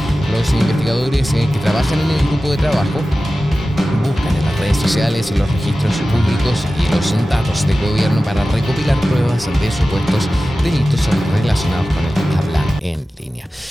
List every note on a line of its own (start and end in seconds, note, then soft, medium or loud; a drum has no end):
0.09 0.20 G1 medium
0.09 0.22 G2 medium
0.09 0.21 D3 medium
0.09 kick loud
0.09 ride medium
0.21 0.46 A1 medium
0.21 0.48 A2 medium
0.21 0.48 E3 loud
0.21 0.48 A3 loud
0.35 ride medium
0.47 0.60 G1 medium
0.47 0.60 G2 medium
0.47 0.60 D3 medium
0.47 kick loud
0.60 0.86 G1 medium
0.60 0.83 G2 medium
0.60 0.83 D3 medium
0.60 snare loud
0.60 ride loud
0.86 ride medium
1.14 kick loud
1.14 ride medium
1.27 1.40 G1 medium
1.27 1.39 G2 medium
1.27 1.40 D3 medium
1.41 1.53 G1 medium
1.41 1.53 G2 medium
1.41 1.53 D3 medium
1.41 ride medium
1.54 1.66 G1 medium
1.54 1.67 G2 medium
1.54 1.67 D3 medium
1.66 1.79 A1 medium
1.66 1.80 A2 medium
1.66 1.80 E3 medium
1.66 snare loud
1.66 ride medium
1.80 1.92 C2 loud
1.80 1.93 C3 medium
1.80 1.93 G3 loud
1.80 kick medium
1.93 2.19 F2 medium
1.93 2.19 F3 medium
1.93 2.19 C4 medium
1.93 2.19 F4 medium
1.93 ride medium
2.19 2.32 G1 medium
2.19 2.31 G2 medium
2.19 2.32 D3 loud
2.19 kick loud
2.19 ride medium
2.33 2.58 G1 medium
2.33 2.54 G2 medium
2.33 2.54 D3 medium
2.45 ride medium
2.59 2.71 A1 medium
2.59 2.72 A2 medium
2.59 2.72 E3 medium
2.59 kick loud
2.72 2.85 G1 medium
2.72 2.86 G2 medium
2.72 2.86 D3 medium
2.72 snare loud
2.72 ride loud
2.84 3.10 G1 medium
2.84 3.07 G2 medium
2.84 3.06 D3 medium
2.88 3.08 D3 medium
2.99 ride medium
3.11 3.36 G1 loud
3.11 3.37 G2 loud
3.11 3.37 D3 loud
3.11 3.38 G3 loud
3.11 kick loud
3.25 ride loud
3.38 3.51 G1 medium
3.38 3.51 G2 medium
3.38 3.51 D3 medium
3.51 3.64 A1 medium
3.51 3.64 A2 medium
3.51 3.64 E3 medium
3.51 kick loud
3.51 ride medium
3.65 3.77 G1 medium
3.65 3.76 G2 medium
3.65 3.77 D3 medium
3.77 4.02 G1 medium
3.77 3.99 G2 medium
3.77 3.99 D3 medium
3.77 snare loud
3.77 ride medium
4.04 ride medium
4.16 4.30 G1 medium
4.16 4.29 G2 medium
4.16 4.29 D3 medium
4.16 kick medium
4.30 4.43 G1 medium
4.30 4.43 G2 medium
4.30 4.43 D3 medium
4.30 kick medium
4.30 ride loud
4.43 4.68 A1 medium
4.43 4.69 A2 medium
4.43 4.69 E3 medium
4.43 4.69 A3 loud
4.57 ride medium
4.70 4.81 G1 medium
4.70 4.82 G2 medium
4.70 4.82 D3 medium
4.70 kick loud
4.82 5.06 G1 medium
4.82 5.04 G2 medium
4.82 5.04 D3 medium
4.82 snare loud
4.82 ride loud
5.10 ride medium
5.36 kick loud
5.36 ride loud
5.48 5.60 G1 medium
5.48 5.61 G2 medium
5.48 5.61 D3 medium
5.62 5.74 G1 medium
5.62 5.73 G2 medium
5.62 5.73 D3 medium
5.62 ride medium
5.74 5.87 G1 medium
5.74 5.87 G2 medium
5.74 5.87 D3 medium
5.87 6.00 A1 medium
5.87 6.00 A2 medium
5.87 6.00 E3 medium
5.87 snare medium
6.00 6.13 C2 loud
6.00 6.13 C3 medium
6.00 6.13 G3 loud
6.00 mid tom medium
6.14 6.39 F2 medium
6.14 6.39 F3 medium
6.14 6.40 C4 medium
6.14 6.40 F4 medium
6.14 mid tom medium
6.27 snare medium
6.39 6.52 G1 medium
6.39 6.53 G2 medium
6.39 6.53 D3 medium
6.39 12.79 G3 medium
6.39 12.79 D4 medium
6.39 12.79 A4 medium
6.39 kick medium
6.39 ride medium
6.39 crash loud
6.54 6.78 G1 medium
6.54 6.74 G2 medium
6.54 6.75 D3 medium
6.66 ride medium
6.79 6.92 A1 medium
6.79 6.92 A2 medium
6.79 6.92 E3 medium
6.79 kick loud
6.92 7.05 G1 medium
6.92 7.05 G2 medium
6.92 7.05 D3 medium
6.92 snare loud
6.92 ride medium
7.06 7.30 G1 medium
7.06 7.27 G2 medium
7.06 7.27 D3 medium
7.19 ride medium
7.31 7.56 G1 medium
7.31 7.57 G2 medium
7.31 7.57 D3 loud
7.31 7.58 G3 medium
7.31 kick loud
7.45 ride loud
7.58 7.70 G1 medium
7.58 7.71 G2 medium
7.58 7.71 D3 medium
7.72 7.83 A1 medium
7.72 7.84 A2 medium
7.72 7.84 E3 loud
7.72 kick loud
7.72 ride medium
7.83 7.96 G1 medium
7.83 7.96 G2 medium
7.83 7.96 D3 medium
7.97 8.21 G1 medium
7.97 8.18 G2 medium
7.97 8.18 D3 medium
7.97 snare loud
7.97 ride medium
8.24 ride medium
8.37 8.49 G1 medium
8.37 8.48 G2 medium
8.37 8.49 D3 medium
8.37 kick loud
8.49 8.61 G1 medium
8.49 8.63 G2 medium
8.49 8.63 D3 medium
8.49 kick medium
8.49 ride medium
8.61 8.87 A1 medium
8.61 8.88 A2 medium
8.61 8.89 E3 medium
8.61 8.89 A3 loud
8.76 ride medium
8.89 9.01 G1 medium
8.89 9.01 G2 medium
8.89 9.01 D3 medium
8.89 kick loud
9.01 9.26 G1 medium
9.01 9.23 G2 medium
9.01 9.23 D3 medium
9.01 snare loud
9.01 ride loud
9.29 ride medium
9.54 9.79 A#1 medium
9.54 9.81 A#2 loud
9.54 9.80 F3 loud
9.54 9.81 A#3 loud
9.54 kick loud
9.54 ride medium
9.81 9.92 C2 medium
9.81 9.94 C3 medium
9.81 9.94 G3 loud
9.81 kick loud
9.81 ride medium
9.93 10.06 G1 medium
9.93 10.07 G2 medium
9.93 10.07 D3 loud
10.06 10.31 F1 medium
10.06 10.32 F2 medium
10.06 10.33 C3 medium
10.06 10.33 F3 loud
10.06 snare loud
10.06 ride medium
10.33 10.45 G1 medium
10.33 10.46 G2 medium
10.33 10.46 D3 medium
10.33 kick medium
10.33 ride medium
10.45 10.58 F1 loud
10.45 10.59 F2 medium
10.45 10.59 C3 medium
10.59 10.72 G1 loud
10.59 10.73 G2 medium
10.59 10.73 D3 loud
10.59 kick loud
10.59 ride medium
10.73 10.97 G1 medium
10.73 10.94 G2 medium
10.73 10.95 D3 medium
10.86 ride medium
10.98 11.11 A1 medium
10.98 11.12 A2 medium
10.98 11.12 E3 medium
10.98 kick medium
11.11 11.24 G1 medium
11.11 11.26 G2 medium
11.11 11.26 D3 medium
11.11 snare loud
11.11 ride loud
11.25 11.49 G1 medium
11.25 11.47 G2 medium
11.25 11.47 D3 medium
11.37 ride medium
11.51 11.75 G1 medium
11.51 11.77 G2 loud
11.51 11.77 D3 loud
11.51 11.77 G3 loud
11.51 kick loud
11.64 ride medium
11.78 11.90 G1 medium
11.78 11.91 G2 medium
11.78 11.91 D3 medium
11.90 12.03 A1 medium
11.90 12.03 A2 medium
11.90 12.04 E3 loud
11.90 kick loud
11.90 ride medium
12.04 12.16 G1 medium
12.04 12.15 G2 medium
12.04 12.16 D3 medium
12.16 12.41 G1 medium
12.16 12.38 G2 medium
12.16 12.38 D3 medium
12.16 snare loud
12.16 ride medium
12.41 ride medium
12.55 12.68 G1 loud
12.55 12.67 G2 medium
12.55 12.68 D3 loud
12.55 kick loud
12.68 12.79 G1 medium
12.68 12.79 G2 medium
12.68 12.79 D3 medium
12.68 kick loud
12.68 ride medium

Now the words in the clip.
Los investigadores que trabajan en el grupo de trabajo Buscan en las redes sociales los registros públicos y los datos del gobierno para recopilar pruebas de supuestos delitos relacionados con el habla en línea.